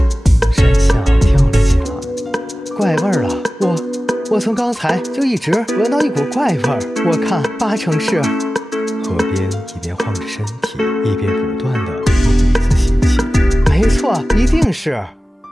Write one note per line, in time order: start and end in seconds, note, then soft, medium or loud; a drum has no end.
0.11 shaker soft
0.26 0.50 A1 loud
0.26 kick loud
0.26 open hi-hat medium
0.26 shaker medium
0.42 cross-stick loud
0.42 shaker medium
0.58 0.95 F#1 loud
0.58 1.02 C#4 loud
0.58 1.02 F#4 medium
0.58 1.02 A4 medium
0.58 1.02 C#5 loud
0.58 kick loud
0.58 shaker medium
0.74 shaker medium
0.90 cross-stick loud
0.90 shaker medium
1.06 1.18 A1 medium
1.06 1.50 C#4 medium
1.06 1.50 F#4 medium
1.06 1.50 A4 medium
1.06 1.50 C#5 medium
1.06 shaker soft
1.21 1.46 F#1 loud
1.21 kick medium
1.21 high tom medium
1.21 shaker medium
1.38 mid tom medium
1.38 shaker medium
1.53 1.78 F#1 medium
1.53 1.83 C#4 medium
1.53 1.83 F#4 medium
1.53 1.83 A4 medium
1.53 1.83 C#5 medium
1.53 mid tom loud
1.53 open hi-hat medium
1.53 shaker medium
1.70 floor tom loud
1.70 shaker medium
1.85 2.30 B3 medium
1.85 2.30 D4 medium
1.85 2.30 F#4 medium
1.85 2.30 B4 loud
1.85 shaker medium
2.02 shaker medium
2.17 shaker soft
2.34 2.77 B3 medium
2.34 2.77 D4 medium
2.34 2.77 F#4 medium
2.34 2.78 B4 medium
2.34 cross-stick loud
2.34 shaker soft
2.49 shaker medium
2.66 shaker soft
2.81 3.10 B3 medium
2.81 3.11 D4 medium
2.81 3.11 F#4 medium
2.81 3.11 B4 medium
2.81 shaker medium
2.98 cross-stick medium
2.98 shaker medium
3.13 3.36 B3 medium
3.13 3.36 D4 medium
3.13 3.36 F#4 medium
3.13 3.36 B4 loud
3.13 shaker medium
3.30 shaker medium
3.45 cross-stick medium
3.45 shaker medium
3.61 4.05 B3 medium
3.61 4.05 D4 medium
3.61 4.05 F#4 medium
3.61 4.05 B4 medium
3.61 shaker soft
3.77 shaker medium
3.93 shaker medium
4.08 4.38 B3 medium
4.08 4.38 E4 medium
4.08 4.38 G4 medium
4.08 4.38 B4 medium
4.08 cross-stick medium
4.08 shaker medium
4.25 shaker medium
4.41 shaker medium
4.58 shaker soft
4.73 shaker soft
4.89 5.12 B3 medium
4.89 5.12 E4 medium
4.89 5.12 G4 medium
4.89 5.12 B4 medium
4.89 cross-stick loud
4.89 shaker soft
5.05 shaker medium
5.21 shaker soft
5.36 shaker medium
5.53 cross-stick medium
5.53 shaker medium
5.68 6.13 B3 medium
5.68 6.13 E4 medium
5.68 6.13 G4 medium
5.68 6.13 B4 loud
5.68 shaker medium
5.85 shaker medium
6.00 cross-stick medium
6.00 shaker medium
6.16 6.60 B3 medium
6.16 6.60 E4 medium
6.16 6.60 G4 medium
6.16 6.61 B4 medium
6.16 shaker soft
6.32 shaker medium
6.49 shaker medium
6.64 6.93 B3 medium
6.64 6.93 E4 medium
6.64 6.94 G4 medium
6.64 6.94 B4 medium
6.64 cross-stick medium
6.64 shaker soft
6.81 shaker medium
6.96 7.40 A3 medium
6.96 7.40 C#4 medium
6.96 7.41 E4 medium
6.96 7.41 A4 loud
6.96 shaker medium
7.13 shaker soft
7.28 shaker soft
7.44 7.88 A3 medium
7.44 7.88 C#4 medium
7.44 7.88 E4 medium
7.44 7.88 A4 medium
7.44 cross-stick loud
7.44 shaker soft
7.60 shaker medium
7.76 shaker soft
7.91 8.21 A3 medium
7.91 8.21 C#4 medium
7.91 8.21 E4 medium
7.91 8.21 A4 medium
7.91 shaker medium
8.08 cross-stick medium
8.08 shaker medium
8.23 8.47 A3 medium
8.23 8.47 C#4 medium
8.23 8.47 E4 medium
8.23 8.47 A4 loud
8.23 shaker medium
8.40 shaker medium
8.56 cross-stick medium
8.56 shaker medium
8.72 9.16 A3 medium
8.72 9.16 C#4 medium
8.72 9.16 E4 medium
8.72 9.16 A4 medium
8.72 shaker soft
8.87 shaker medium
9.04 shaker medium
9.19 9.49 A3 medium
9.19 9.49 C#4 medium
9.19 9.49 F#4 medium
9.19 9.49 A4 medium
9.19 cross-stick medium
9.19 shaker soft
9.36 shaker medium
9.51 shaker medium
9.68 shaker soft
9.83 shaker soft
9.99 10.22 A3 medium
9.99 10.22 C#4 medium
9.99 10.22 F#4 medium
9.99 10.23 A4 medium
9.99 cross-stick loud
9.99 shaker soft
10.15 shaker medium
10.32 shaker soft
10.47 shaker medium
10.63 cross-stick medium
10.63 shaker medium
10.79 11.23 A3 medium
10.79 11.23 C#4 medium
10.79 11.24 F#4 medium
10.79 11.24 A4 loud
11.27 11.71 A3 medium
11.27 11.71 C#4 medium
11.27 11.71 F#4 medium
11.27 11.71 A4 medium
11.75 12.04 A3 medium
11.75 12.04 C#4 medium
11.75 12.04 F#4 medium
11.75 12.04 A4 medium
12.06 12.98 E1 loud
12.06 12.51 B3 medium
12.06 12.51 D4 medium
12.06 12.51 E4 medium
12.06 12.51 G4 loud
12.06 kick loud
12.06 crash loud
12.06 shaker medium
12.23 shaker medium
12.38 shaker medium
12.55 12.99 B3 medium
12.55 12.99 D4 medium
12.55 12.99 E4 medium
12.55 12.99 G4 medium
12.55 cross-stick loud
12.55 shaker soft
12.71 kick medium
12.71 shaker medium
12.87 shaker soft
13.02 13.32 B3 medium
13.02 13.32 D4 medium
13.02 13.32 E4 medium
13.02 13.32 G4 medium
13.02 kick loud
13.02 shaker medium
13.19 cross-stick medium
13.19 shaker medium
13.34 13.72 D1 loud
13.34 13.57 B3 loud
13.34 13.58 D4 medium
13.34 13.58 E4 medium
13.34 13.58 G4 loud
13.34 kick medium
13.34 shaker medium
13.51 shaker medium
13.66 kick loud
13.66 cross-stick medium
13.66 shaker medium
13.82 13.95 E1 loud
13.82 14.26 B3 medium
13.82 14.26 D4 medium
13.82 14.26 E4 medium
13.82 14.26 G4 medium
13.82 shaker medium
13.98 shaker medium
14.15 shaker medium
14.30 14.55 D1 medium
14.30 14.59 B3 medium
14.30 14.59 D4 medium
14.30 14.59 E4 medium
14.30 14.60 G4 medium
14.30 cross-stick medium
14.30 shaker medium
14.47 shaker medium
14.62 14.65 E1 loud
14.62 kick loud
14.62 shaker medium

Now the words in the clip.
山下跳了起来，怪味儿了！我，我从刚才就一直闻到一股怪味儿，我看八成是。河边一边晃着身体，一边不断的用鼻子吸气。没错，一定是。